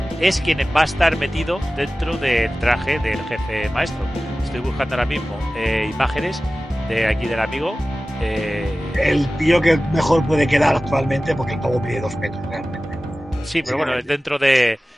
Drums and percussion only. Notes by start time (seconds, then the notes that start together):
0.10 snare, closed hi-hat
0.35 kick, closed hi-hat
0.60 kick, closed hi-hat
0.86 closed hi-hat
0.99 kick
1.12 snare, closed hi-hat
1.25 snare
1.37 kick, closed hi-hat
1.62 kick, closed hi-hat
1.87 closed hi-hat
1.99 kick
2.12 snare, closed hi-hat
2.37 kick, closed hi-hat
2.63 kick, closed hi-hat
2.88 closed hi-hat
3.00 kick
3.13 snare, closed hi-hat
3.38 kick, closed hi-hat
3.64 kick, closed hi-hat
3.89 closed hi-hat
4.02 kick
4.15 snare, closed hi-hat
4.39 kick, closed hi-hat
4.64 kick, closed hi-hat
4.89 closed hi-hat
5.02 kick
5.15 snare, closed hi-hat
5.40 kick, closed hi-hat
5.66 kick, closed hi-hat
5.92 closed hi-hat
6.05 kick
6.18 snare, closed hi-hat
6.44 kick, closed hi-hat
6.70 kick, closed hi-hat
6.97 closed hi-hat
7.10 kick
7.24 snare, closed hi-hat
7.52 closed hi-hat
7.79 kick, closed hi-hat
8.08 closed hi-hat
8.22 kick
8.36 snare, closed hi-hat
8.65 kick, closed hi-hat
8.94 kick, crash
9.24 high tom
9.35 high tom
9.45 high tom
9.55 high tom
9.64 high tom
9.74 high tom
9.84 high tom
9.94 high tom
10.04 high tom
10.14 high tom
10.24 mid tom
10.35 mid tom
10.44 mid tom
10.54 mid tom
10.63 mid tom
10.74 mid tom
10.84 mid tom
10.93 mid tom
11.03 mid tom
11.13 mid tom
11.23 mid tom
11.33 mid tom
11.43 mid tom
11.53 mid tom
11.63 mid tom
11.73 mid tom
11.83 mid tom
11.93 mid tom
12.03 mid tom
12.13 mid tom
12.23 floor tom
12.33 floor tom
12.44 floor tom
12.53 floor tom
12.64 floor tom
12.74 floor tom
12.84 floor tom
12.93 floor tom
13.03 floor tom
13.32 kick, crash